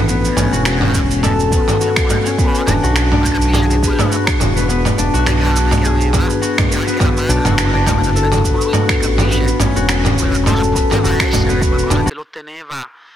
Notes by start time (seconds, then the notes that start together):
Already playing: A1 D4 F#4 A4
0.07 B3, cabasa
0.25 cabasa
0.36 A1 C#4, mid tom, cabasa
0.52 E1 F#4, cabasa
0.65 F#4, finger snap, cabasa
0.81 C#4, mid tom
0.94 kick, cabasa
1.11 cabasa
1.23 A4, mid tom, cabasa
1.40 cabasa
1.52 B3, kick, cabasa
1.68 mid tom, cabasa
1.81 F#4, cabasa
1.96 finger snap, kick, cabasa
2.09 mid tom, cabasa
2.26 C#4, cabasa
2.38 B3, kick, cabasa
2.55 cabasa
2.67 E1 D4, mid tom, cabasa
2.83 B1 F#4, cabasa
2.96 F#4, finger snap, cabasa
3.12 D4, mid tom
3.25 kick, cabasa
3.41 cabasa
3.53 G#4, mid tom, cabasa
3.70 cabasa
3.83 B3, kick, cabasa
3.99 mid tom, cabasa
4.11 F#4, cabasa
4.27 finger snap, kick, cabasa
4.40 E1, mid tom, cabasa
4.56 B3, cabasa
4.69 B3, cabasa
4.85 mid tom, cabasa
4.98 E1 D4, cabasa
5.14 B1 F#4, cabasa
5.26 F#4, finger snap, mid tom, cabasa
5.43 D4
5.56 cabasa
5.71 mid tom, cabasa
5.84 G#4, cabasa
6.01 cabasa
6.13 B3, kick, mid tom, cabasa
6.30 cabasa
6.41 F#4, cabasa
6.58 finger snap, kick, mid tom, cabasa
6.72 cabasa
6.87 B3, cabasa
7.00 B3, kick, mid tom, cabasa
7.17 cabasa
7.29 B1 D4, cabasa
7.45 F#1 F#4, mid tom, cabasa
7.58 F#4, finger snap, cabasa
7.73 D4
7.86 kick, mid tom, cabasa
8.03 cabasa
8.15 A4, cabasa
8.32 mid tom, cabasa
8.44 B3, kick, cabasa
8.61 cabasa
8.73 F#4, mid tom, cabasa
8.89 finger snap, kick, cabasa
9.02 A1, cabasa
9.17 B3, mid tom, cabasa
9.30 B3, cabasa
9.48 cabasa
9.59 A1 C#4, mid tom, cabasa
9.75 E1 F#4, cabasa
9.89 F#4, finger snap, cabasa
10.05 C#4, mid tom, cabasa
10.17 kick, cabasa
10.34 cabasa
10.46 A4, mid tom, cabasa
10.63 cabasa
10.75 B3, kick, cabasa
10.91 mid tom, cabasa
11.04 E1 F#4, cabasa
11.20 finger snap, kick, cabasa
11.33 E1, kick, mid tom, cabasa
11.49 B3, cabasa
11.62 B3, kick, cabasa
11.78 cabasa
11.90 E1 D4, mid tom, cabasa
12.06 B1 F#4